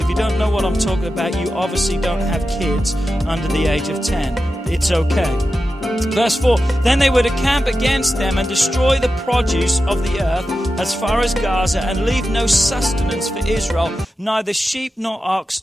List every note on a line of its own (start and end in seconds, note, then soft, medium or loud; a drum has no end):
0.00 0.54 C2 loud
0.00 0.12 G3 medium
0.00 0.13 C4 medium
0.00 2.29 C4 medium
0.00 0.16 F4 medium
0.00 1.69 G4 medium
0.00 0.14 A4 medium
0.00 5.55 A4 medium
0.00 0.14 F5 medium
0.00 0.88 F5 medium
0.00 14.05 F5 medium
0.00 kick loud
0.00 shaker medium
0.16 0.55 G3 loud
0.16 0.55 C4 medium
0.16 0.56 A4 loud
0.16 0.56 F5 medium
0.16 closed hi-hat medium
0.16 shaker soft
0.29 0.45 F3 medium
0.29 closed hi-hat soft
0.29 shaker soft
0.46 shaker soft
0.58 0.82 F1 medium
0.58 1.14 G3 medium
0.58 0.87 A3 medium
0.58 1.14 C4 medium
0.58 1.14 F4 medium
0.58 1.15 G4 loud
0.58 shaker medium
0.74 closed hi-hat medium
0.74 udu medium
0.74 shaker soft
0.88 1.00 G1 loud
0.88 0.97 F3 medium
0.88 5.54 G3 medium
0.88 kick loud
0.88 closed hi-hat soft
0.88 shaker soft
1.04 5.53 F5 medium
1.04 shaker soft
1.15 3.46 G3 medium
1.15 3.47 C4 medium
1.15 7.41 D4 medium
1.15 3.47 F4 medium
1.15 shaker medium
1.19 3.48 A4 medium
1.33 1.40 G3 medium
1.33 closed hi-hat medium
1.33 udu loud
1.33 shaker soft
1.46 closed hi-hat soft
1.46 shaker medium
1.62 1.69 F3 medium
1.62 shaker soft
1.75 2.58 D1 medium
1.75 1.90 G4 medium
1.75 udu medium
1.75 shaker medium
1.79 5.54 A#3 medium
1.90 closed hi-hat medium
1.90 shaker soft
2.03 2.19 G3 medium
2.03 cross-stick medium
2.03 closed hi-hat soft
2.03 shaker medium
2.20 shaker soft
2.33 2.61 A#3 medium
2.33 kick loud
2.33 udu loud
2.33 shaker medium
2.48 closed hi-hat medium
2.48 shaker soft
2.62 3.75 G1 medium
2.62 2.72 F3 medium
2.62 closed hi-hat soft
2.62 shaker soft
2.78 kick loud
2.78 shaker soft
2.92 shaker medium
3.07 3.15 G3 medium
3.07 closed hi-hat medium
3.07 shaker soft
3.20 kick loud
3.20 closed hi-hat soft
3.20 shaker soft
3.37 3.44 F3 medium
3.37 shaker soft
3.48 4.78 G3 medium
3.48 4.79 C4 medium
3.48 4.79 F4 medium
3.48 3.65 G4 medium
3.48 shaker medium
3.52 4.80 A4 medium
3.65 closed hi-hat medium
3.65 udu medium
3.65 shaker soft
3.78 3.94 G3 medium
3.78 closed hi-hat soft
3.78 shaker soft
3.95 shaker soft
4.07 4.32 D1 medium
4.07 4.36 A#3 medium
4.07 udu medium
4.07 shaker medium
4.23 kick medium
4.23 closed hi-hat medium
4.23 shaker soft
4.37 4.50 D2 loud
4.37 4.46 F3 medium
4.37 cross-stick medium
4.37 closed hi-hat soft
4.37 shaker soft
4.54 shaker soft
4.66 5.20 D2 medium
4.66 kick loud
4.66 shaker medium
4.82 4.90 G3 medium
4.82 closed hi-hat medium
4.82 shaker soft
4.95 closed hi-hat soft
4.95 shaker soft
5.10 5.19 F3 medium
5.10 5.52 G3 medium
5.10 5.52 C4 medium
5.10 5.52 F4 medium
5.10 5.53 A4 loud
5.10 shaker soft
5.24 5.48 G1 medium
5.24 5.40 G4 medium
5.24 shaker medium
5.40 closed hi-hat medium
5.40 udu medium
5.40 shaker soft
5.53 5.67 F1 loud
5.53 5.69 F3 medium
5.53 kick loud
5.53 closed hi-hat soft
5.53 shaker soft
5.70 shaker soft
5.81 8.12 G3 medium
5.81 6.11 A3 medium
5.81 8.12 C4 medium
5.81 8.13 F5 medium
5.81 shaker medium
5.85 11.59 C4 medium
5.85 8.14 A4 medium
5.98 closed hi-hat medium
5.98 udu loud
5.98 shaker soft
6.11 6.27 A4 loud
6.11 closed hi-hat soft
6.11 shaker soft
6.23 11.61 G4 medium
6.28 14.05 A4 medium
6.28 10.20 F5 medium
6.28 shaker soft
6.40 7.24 C2 medium
6.40 udu medium
6.40 shaker medium
6.57 6.65 F3 medium
6.57 closed hi-hat medium
6.57 shaker soft
6.69 cross-stick medium
6.69 closed hi-hat soft
6.69 shaker soft
6.86 6.94 E3 medium
6.86 shaker soft
6.99 7.15 F4 medium
6.99 kick loud
6.99 udu loud
6.99 shaker medium
7.15 closed hi-hat medium
7.15 shaker soft
7.28 8.41 F1 medium
7.28 7.44 F3 medium
7.28 closed hi-hat soft
7.28 shaker soft
7.44 kick loud
7.44 shaker soft
7.58 7.85 A3 medium
7.58 shaker medium
7.73 closed hi-hat medium
7.73 shaker soft
7.86 8.02 A4 loud
7.86 kick loud
7.86 closed hi-hat soft
7.86 shaker soft
8.02 shaker soft
8.14 9.44 G3 medium
8.14 9.45 C4 medium
8.14 9.46 F5 medium
8.14 shaker medium
8.18 9.46 A4 medium
8.31 8.39 F3 medium
8.31 closed hi-hat medium
8.31 udu medium
8.31 shaker soft
8.44 closed hi-hat soft
8.44 shaker soft
8.61 8.68 E3 medium
8.61 shaker soft
8.73 8.98 C2 medium
8.73 8.89 F4 medium
8.73 udu medium
8.73 shaker medium
8.90 kick medium
8.90 closed hi-hat medium
8.90 shaker soft
9.03 9.16 C2 loud
9.03 9.18 F3 medium
9.03 cross-stick medium
9.03 closed hi-hat soft
9.03 shaker soft
9.20 shaker soft
9.32 9.87 C2 loud
9.32 9.60 A3 medium
9.32 kick loud
9.32 shaker medium
9.47 9.87 G3 loud
9.47 9.87 C4 medium
9.47 9.88 F4 medium
9.47 9.88 A4 loud
9.47 closed hi-hat medium
9.47 shaker soft
9.61 9.77 A4 loud
9.61 closed hi-hat soft
9.61 shaker soft
9.78 shaker soft
9.90 10.15 F1 medium
9.90 10.45 G3 medium
9.90 10.46 C4 medium
9.90 10.46 F4 medium
9.90 10.46 G4 loud
9.90 shaker medium
10.06 10.14 F3 medium
10.06 closed hi-hat medium
10.06 udu medium
10.06 shaker soft
10.20 10.33 G1 loud
10.20 14.05 G3 medium
10.20 kick loud
10.20 closed hi-hat soft
10.20 shaker soft
10.36 10.43 F3 medium
10.36 shaker soft
10.46 12.78 G3 medium
10.46 12.79 C4 medium
10.46 14.05 D4 medium
10.46 10.64 G4 medium
10.46 14.05 F5 medium
10.46 shaker medium
10.50 12.79 F4 medium
10.50 12.80 A5 medium
10.65 closed hi-hat medium
10.65 udu loud
10.65 shaker soft
10.78 10.93 G3 medium
10.78 closed hi-hat soft
10.78 shaker soft
10.95 shaker soft
11.06 11.90 D1 medium
11.06 14.05 A#3 medium
11.06 11.35 A#3 medium
11.06 udu medium
11.06 shaker medium
11.23 closed hi-hat medium
11.23 shaker soft
11.36 11.52 A#4 loud
11.36 cross-stick medium
11.36 closed hi-hat soft
11.36 shaker soft
11.53 shaker soft
11.66 kick loud
11.66 udu medium
11.66 shaker medium
11.81 11.89 G3 medium
11.81 closed hi-hat medium
11.81 shaker soft
11.95 13.07 G1 medium
11.95 closed hi-hat soft
11.95 shaker soft
12.10 12.18 F3 medium
12.10 kick loud
12.10 shaker soft
12.24 12.39 G4 medium
12.24 shaker medium
12.40 closed hi-hat medium
12.40 shaker soft
12.53 12.68 G3 medium
12.53 kick loud
12.53 closed hi-hat soft
12.53 shaker soft
12.70 shaker soft
12.80 14.05 G3 medium
12.80 13.10 A#3 medium
12.80 14.05 C4 medium
12.80 14.05 F4 medium
12.80 shaker medium
12.84 14.05 A5 medium
12.98 closed hi-hat medium
12.98 udu medium
12.98 shaker soft
13.11 13.26 A#4 loud
13.11 closed hi-hat soft
13.11 shaker soft
13.28 shaker soft
13.40 13.64 D1 medium
13.40 udu medium
13.40 shaker medium
13.56 13.64 G3 medium
13.56 kick medium
13.56 closed hi-hat medium
13.56 shaker soft
13.70 13.82 D2 loud
13.70 cross-stick medium
13.70 closed hi-hat soft
13.70 shaker soft
13.85 13.93 F3 medium
13.85 shaker soft
13.99 14.05 G4 medium
13.99 kick loud
13.99 shaker medium